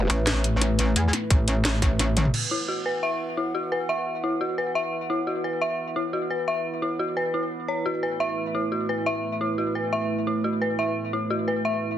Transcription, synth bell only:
2.51 2.57 E4 medium
2.68 2.84 F#4 medium
2.86 2.92 B4 medium
3.03 3.09 E5 loud
3.37 3.44 E4 medium
3.55 3.70 F#4 medium
3.72 3.78 B4 medium
3.89 3.95 E5 loud
4.24 4.30 E4 medium
4.41 4.56 F#4 medium
4.58 4.64 B4 medium
4.75 4.81 E5 loud
5.10 5.16 E4 medium
5.27 5.42 F#4 medium
5.44 5.50 B4 medium
5.61 5.68 E5 loud
5.96 6.02 E4 medium
6.13 6.29 F#4 medium
6.30 6.37 B4 medium
6.48 6.54 E5 loud
6.82 6.88 E4 medium
6.99 7.15 F#4 medium
7.17 7.23 B4 medium
7.34 7.49 E4 medium
7.68 7.79 C#5 medium
7.86 8.01 F#4 medium
8.03 8.09 B4 medium
8.20 8.26 E5 loud
8.55 8.61 E4 medium
8.72 8.87 F#4 medium
8.89 8.95 B4 medium
9.06 9.13 E5 loud
9.41 9.47 E4 medium
9.58 9.74 F#4 medium
9.75 9.81 B4 medium
9.93 9.99 E5 loud
10.27 10.33 E4 medium
10.44 10.60 F#4 medium
10.62 10.68 B4 medium
10.79 10.85 E5 loud
11.13 11.19 E4 medium
11.30 11.46 F#4 medium
11.48 11.54 B4 medium
11.65 11.71 E5 loud

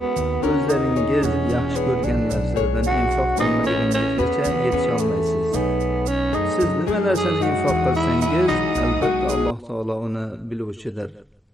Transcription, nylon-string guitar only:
0.00 0.13 G#3 soft
0.00 0.38 B3 soft
0.00 0.38 F#4 medium
0.00 0.39 A#4 medium
0.16 1.20 D#3 medium
0.42 0.92 B3 medium
0.42 0.92 F#4 medium
0.42 0.92 A#4 medium
0.96 1.72 G#4 medium
0.96 1.72 C#5 medium
1.21 2.27 E3 soft
1.76 2.52 D4 medium
1.76 2.53 G#4 medium
1.76 2.53 C#5 medium
2.29 3.34 B2 medium
2.56 3.33 D4 medium
2.56 3.33 G#4 medium
2.56 3.33 C#5 medium
3.37 4.42 A3 soft
3.37 4.14 C#4 soft
3.37 4.14 G#4 medium
3.37 4.14 B4 medium
4.18 4.68 C#4 medium
4.18 4.68 G#4 medium
4.18 4.68 B4 medium
4.46 5.50 E3 medium
4.73 5.49 C#4 medium
4.73 5.49 G#4 medium
4.73 5.49 B4 medium
5.52 6.57 B2 soft
5.52 6.06 A3 soft
5.52 6.06 D#4 soft
5.52 6.06 G#4 medium
6.32 6.82 A3 medium
6.32 6.82 D#4 medium
6.32 6.82 G#4 medium
6.60 7.65 F#3 medium
6.87 7.36 A3 medium
6.87 7.36 D#4 medium
6.87 7.36 G#4 medium
7.40 8.43 G#3 medium
7.40 8.44 D#4 medium
7.40 8.44 F#4 medium
7.67 8.72 E3 soft
8.47 8.97 G#3 medium
8.47 8.97 D#4 medium
8.47 8.97 F#4 medium
8.75 9.51 B2 medium
9.01 9.51 G#3 medium
9.01 9.51 D#4 medium
9.01 9.51 F#4 medium

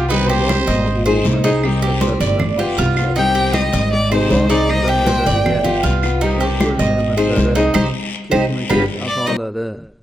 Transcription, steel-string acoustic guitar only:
0.11 0.48 C3 medium
0.11 0.48 D#3 medium
0.11 0.48 G3 medium
0.11 0.48 C4 medium
0.11 0.49 G4 medium
0.49 0.86 D#3 soft
0.49 0.86 G3 medium
0.49 0.86 C4 medium
0.49 0.87 G4 medium
0.87 muted steel-string acoustic guitar stroke medium
1.07 1.24 G#3 medium
1.07 1.25 C4 medium
1.07 1.25 D#4 medium
1.07 1.24 G#4 medium
1.26 1.43 G#3 medium
1.26 1.44 C4 medium
1.26 1.43 D#4 medium
1.26 1.43 G#4 medium
1.44 1.63 G#3 medium
1.44 1.63 C4 medium
1.44 1.62 D#4 medium
1.44 1.62 G#4 medium
1.64 2.01 C3 medium
1.64 2.00 D#3 medium
1.64 2.01 G3 medium
1.64 2.01 C4 medium
1.64 2.01 G4 medium
2.02 2.39 D#3 medium
2.02 2.38 G3 soft
2.02 2.39 C4 medium
2.02 2.40 G4 medium
2.40 muted steel-string acoustic guitar stroke medium
2.58 2.77 B3 medium
2.58 2.77 F4 medium
2.77 2.96 G3 medium
2.77 2.96 B3 soft
2.77 2.96 F4 medium
2.97 3.16 B3 medium
2.97 3.15 F4 medium
3.17 3.54 C3 medium
3.17 3.53 D#3 medium
3.17 3.54 G3 medium
3.17 3.54 C4 medium
3.17 3.55 G4 medium
3.55 3.91 D#3 medium
3.55 3.92 G3 medium
3.55 3.92 C4 medium
3.55 3.92 G4 medium
3.92 muted steel-string acoustic guitar stroke medium
4.12 4.29 G#3 medium
4.12 4.30 C4 medium
4.12 4.30 D#4 medium
4.12 4.30 G#4 medium
4.31 4.49 G#3 medium
4.31 4.49 C4 medium
4.31 4.49 D#4 medium
4.31 4.48 G#4 medium
4.50 4.69 G#3 medium
4.50 4.69 C4 medium
4.50 4.69 D#4 medium
4.50 4.68 G#4 medium
4.69 5.06 C3 medium
4.69 5.06 D#3 medium
4.69 5.07 G3 medium
4.69 5.07 C4 medium
4.69 5.07 G4 medium
5.07 5.45 D#3 soft
5.07 5.44 G3 medium
5.07 5.45 C4 medium
5.07 5.45 G4 medium
5.46 muted steel-string acoustic guitar stroke medium
5.64 5.83 B3 medium
5.64 5.83 F4 medium
5.85 6.03 G3 medium
5.85 6.03 B3 medium
5.85 6.02 F4 medium
6.03 6.22 B3 medium
6.03 6.21 F4 medium
6.22 6.60 C3 medium
6.22 6.59 D#3 medium
6.22 6.60 G3 medium
6.22 6.60 C4 medium
6.22 6.60 G4 medium
6.61 6.98 D#3 medium
6.61 6.98 G3 medium
6.61 6.98 C4 medium
6.61 6.98 G4 medium
6.99 muted steel-string acoustic guitar stroke medium
7.17 7.36 G#3 medium
7.17 7.36 C4 medium
7.17 7.36 D#4 medium
7.17 7.35 G#4 medium
7.38 7.55 G#3 medium
7.38 7.56 C4 medium
7.38 7.56 D#4 medium
7.38 7.55 G#4 medium
7.56 7.75 G#3 medium
7.56 7.74 C4 medium
7.56 7.75 D#4 medium
7.56 7.74 G#4 medium
7.76 7.88 G3 loud
7.76 7.87 C4 medium
7.76 7.87 D#4 medium
8.33 8.45 G3 medium
8.33 8.45 C4 medium
8.33 8.45 D#4 loud
8.71 8.83 G3 medium
8.71 8.83 B3 medium
8.71 8.83 D4 medium
9.27 9.37 C3 medium
9.27 9.37 D#3 medium
9.27 9.37 G3 medium
9.27 9.37 C4 medium
9.27 9.37 G4 medium

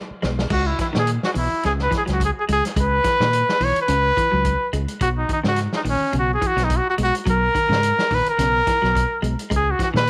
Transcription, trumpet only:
0.53 0.68 F#4 medium
0.67 0.79 E4 medium
0.81 0.87 E4 medium
0.99 1.11 G#4 medium
1.25 1.30 F#4 medium
1.38 1.63 E4 medium
1.66 1.72 G#4 medium
1.83 1.93 B4 medium
1.98 2.03 G#4 medium
2.13 2.22 F#4 medium
2.25 2.31 G#4 medium
2.40 2.44 G#4 medium
2.52 2.64 G#4 loud
2.81 3.66 B4 loud
3.65 3.78 C#5 medium
3.82 4.72 B4 loud
5.03 5.09 F#4 loud
5.18 5.29 D#4 medium
5.33 5.39 D#4 medium
5.48 5.60 F#4 medium
5.76 5.81 D#4 medium
5.90 6.14 C#4 medium
6.19 6.31 F#4 medium
6.34 6.48 G#4 medium
6.47 6.66 F#4 medium
6.64 6.78 D#4 medium
6.77 6.89 F#4 medium
6.90 6.95 F#4 medium
7.03 7.15 F#4 loud
7.31 8.16 A#4 loud
8.15 8.28 B4 loud
8.30 9.20 A#4 loud
9.56 9.72 G#4 loud
9.71 9.81 F#4 medium
9.83 9.89 F#4 medium
9.97 10.09 B4 loud

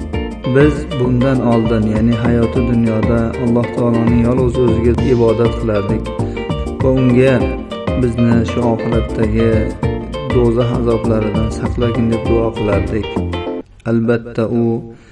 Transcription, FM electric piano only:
0.13 0.34 A#3 medium
0.13 0.34 D4 medium
0.13 0.34 F4 medium
0.13 0.34 A4 loud
0.60 0.79 A#3 medium
0.60 0.79 D4 medium
0.60 0.79 F4 medium
0.60 0.79 A4 medium
1.04 1.25 A#3 medium
1.04 1.25 D4 medium
1.04 1.25 F4 medium
1.04 1.25 A4 medium
1.34 1.55 A#3 medium
1.34 1.55 D4 medium
1.34 1.55 F4 medium
1.34 1.56 G4 loud
1.81 2.00 A#3 medium
1.81 2.00 D4 medium
1.81 2.00 F4 medium
1.81 2.00 G4 medium
2.25 2.46 C4 medium
2.25 2.46 D#4 medium
2.25 2.46 F4 medium
2.25 2.46 G4 medium
2.55 2.76 C4 medium
2.55 2.77 D#4 medium
2.55 2.77 F4 medium
2.55 2.77 G4 medium
3.02 3.21 C4 medium
3.02 3.21 D#4 medium
3.02 3.22 F4 medium
3.02 3.22 G4 medium
3.46 3.67 C4 medium
3.46 3.67 D#4 medium
3.46 3.68 F4 medium
3.46 3.68 A4 medium
3.77 3.98 C4 medium
3.77 3.98 D#4 medium
3.77 3.98 F4 medium
3.77 3.98 A4 loud
4.23 4.43 C4 medium
4.23 4.43 D#4 medium
4.23 4.43 F4 medium
4.23 4.43 A4 medium
4.67 4.89 C4 medium
4.67 4.89 D#4 medium
4.67 4.89 F4 medium
4.67 4.89 A4 medium
4.98 5.19 A#3 medium
4.98 5.19 D4 medium
4.98 5.19 F4 medium
4.98 5.19 A4 medium
5.45 5.64 A#3 medium
5.45 5.64 D4 medium
5.45 5.64 F4 medium
5.45 5.64 A4 medium
5.89 6.10 A#3 medium
5.89 6.10 D4 medium
5.89 6.10 F4 medium
5.89 6.10 A4 medium
6.19 6.40 A#3 medium
6.19 6.40 D4 medium
6.19 6.40 F4 medium
6.19 6.41 G4 loud
6.66 6.85 A#3 medium
6.66 6.85 D4 medium
6.66 6.85 F4 medium
6.66 6.85 G4 medium
7.10 7.31 C4 medium
7.10 7.31 D#4 medium
7.10 7.31 F4 medium
7.10 7.31 G4 medium
7.40 7.61 C4 medium
7.40 7.61 D#4 medium
7.40 7.62 F4 medium
7.40 7.62 G4 loud
7.87 8.06 C4 medium
7.87 8.06 D#4 medium
7.87 8.06 F4 medium
7.87 8.07 G4 medium
8.31 8.52 C4 medium
8.31 8.52 D#4 medium
8.31 8.52 F4 medium
8.31 8.53 A4 medium
8.61 8.82 C4 medium
8.61 8.83 D#4 medium
8.61 8.83 F4 medium
8.61 8.83 A4 loud
9.08 9.27 C4 medium
9.08 9.27 D#4 medium
9.08 9.28 F4 medium
9.08 9.28 A4 medium
9.52 9.73 C4 medium
9.52 9.73 D#4 medium
9.52 9.74 F4 medium
9.52 9.74 A4 medium
9.83 10.04 A#3 medium
9.83 10.04 D4 medium
9.83 10.04 F4 medium
9.83 10.04 A4 loud
10.30 10.49 A#3 medium
10.30 10.49 D4 medium
10.30 10.49 F4 medium
10.30 10.49 A4 medium
10.73 10.95 A#3 medium
10.73 10.95 D4 medium
10.73 10.95 F4 medium
10.73 10.95 A4 medium
11.04 11.25 A#3 medium
11.04 11.25 D4 medium
11.04 11.25 F4 medium
11.04 11.25 G4 loud
11.51 11.70 A#3 medium
11.51 11.70 D4 medium
11.51 11.70 F4 medium
11.51 11.70 G4 medium
11.95 12.16 C4 medium
11.95 12.16 D#4 medium
11.95 12.16 F4 medium
11.95 12.16 G4 medium
12.25 12.46 C4 medium
12.25 12.46 D#4 medium
12.25 12.46 F4 medium
12.25 12.47 G4 loud
12.72 12.91 C4 medium
12.72 12.91 D#4 medium
12.72 12.91 F4 medium
12.72 12.91 G4 medium
13.16 13.37 C4 medium
13.16 13.37 D#4 medium
13.16 13.37 F4 medium
13.16 13.37 A4 medium
13.46 13.62 C4 medium
13.46 13.62 D#4 medium
13.46 13.62 F4 medium
13.46 13.62 A4 loud

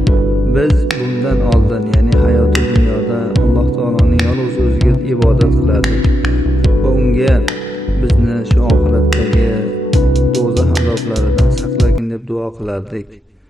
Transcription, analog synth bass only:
0.07 0.59 G1 loud
1.30 1.49 G1 medium
1.52 1.68 G2 medium
1.94 2.01 D2 soft
2.13 2.64 D2 medium
3.36 3.69 C2 loud
3.99 4.33 E2 medium
4.59 4.77 C2 medium
4.81 4.97 C3 medium
5.22 5.38 C3 medium
5.41 5.59 C2 medium
5.63 5.79 D2 medium
5.82 6.00 A1 medium
6.23 6.42 B1 medium
6.45 6.66 C2 medium
6.65 7.16 G1 loud
7.88 8.06 G1 medium
8.10 8.25 G2 medium
8.51 8.59 D2 soft
8.70 9.22 D2 medium
9.93 10.27 C2 loud
10.57 10.90 E2 loud
11.17 11.35 C2 medium
11.39 11.54 C3 medium
11.58 11.67 G1 soft
11.80 11.98 G1 medium

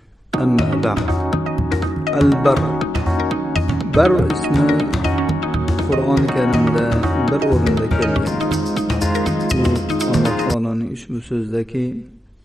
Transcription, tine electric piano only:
0.34 1.06 C#4 medium
0.34 1.06 D#4 medium
0.34 1.06 F#4 medium
1.08 2.29 C#4 medium
1.08 2.29 D#4 medium
1.08 2.29 F#4 medium
2.32 3.04 C#4 medium
2.32 3.04 D#4 medium
2.32 3.04 F#4 medium
3.06 4.28 C#4 medium
3.06 4.28 D#4 medium
3.06 4.28 F#4 medium
4.30 5.02 C#4 medium
4.30 5.02 D#4 medium
4.30 5.02 F#4 medium
5.04 6.26 C#4 medium
5.04 6.26 D#4 medium
5.04 6.26 F#4 medium
6.28 7.00 C#4 medium
6.28 7.00 D#4 medium
6.28 7.00 F#4 loud
7.03 7.88 C#4 medium
7.03 7.88 D#4 medium
7.03 7.88 F#4 medium
7.91 8.24 C#4 medium
7.91 8.24 D#4 medium
7.91 8.24 A#4 loud
8.27 8.99 G#3 medium
8.27 8.99 D#4 medium
8.27 8.99 F4 medium
9.01 10.23 G#3 medium
9.01 10.23 D#4 medium
9.01 10.23 F4 medium
10.25 10.54 G#3 medium
10.25 10.54 D#4 medium
10.25 10.54 F4 loud

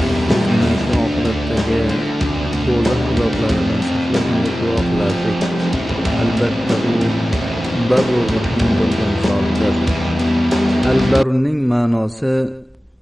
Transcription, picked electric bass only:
0.00 0.28 E1 medium
0.30 0.45 A2 medium
0.46 0.61 G2 medium
0.62 0.76 E2 medium
0.77 0.92 D2 medium
0.94 1.24 D2 medium
1.25 1.86 D2 medium
1.90 2.20 D3 medium
2.21 3.13 D2 medium
3.17 3.32 D2 medium
3.33 3.48 C2 medium
3.49 4.73 F2 medium
4.77 5.69 F3 medium
5.73 5.88 A1 medium
5.89 6.04 A1 medium
6.05 6.35 A1 loud
6.37 6.97 A1 loud
7.01 7.31 A2 medium
7.33 8.24 A1 medium
8.28 8.43 A1 medium
8.44 8.59 F1 medium
8.60 9.84 E1 loud
9.88 10.48 E2 medium
10.52 10.80 E2 medium
10.83 11.12 D2 medium
11.15 11.23 D2 loud

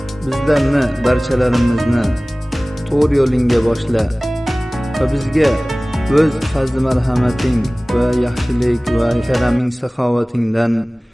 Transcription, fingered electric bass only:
0.00 0.24 G#1 medium
0.33 0.53 G#1 medium
0.57 0.77 G#1 medium
0.82 1.02 G#1 medium
1.06 1.26 G#1 loud
1.30 1.50 G#1 medium
1.55 1.75 G#1 loud
1.79 1.99 F#1 medium
2.04 2.24 G#1 loud
2.28 2.48 G#1 loud
2.53 2.73 G#1 loud
2.77 2.97 A1 medium
3.02 3.21 G#1 loud
3.26 3.46 G#1 medium
3.50 3.70 G#1 loud
3.75 3.95 G#1 medium
3.99 4.19 A1 loud
4.23 4.43 A1 loud
4.48 4.68 A1 medium
4.73 4.92 B1 medium
4.96 5.16 A1 loud
5.21 5.41 A1 medium
5.45 5.65 A1 loud
5.69 5.89 G#1 loud
5.94 6.14 A1 loud
6.18 6.38 A1 loud
6.42 6.62 A1 loud
6.67 6.87 B1 medium
6.91 7.11 A1 loud
7.15 7.35 A1 loud
7.40 7.60 A1 loud
7.64 7.84 A1 medium
7.89 8.09 B1 loud
8.13 8.33 B1 loud
8.38 8.62 B1 loud
8.62 8.82 C#2 medium
8.86 9.06 B1 loud
9.11 9.31 B1 loud
9.35 9.55 B1 loud

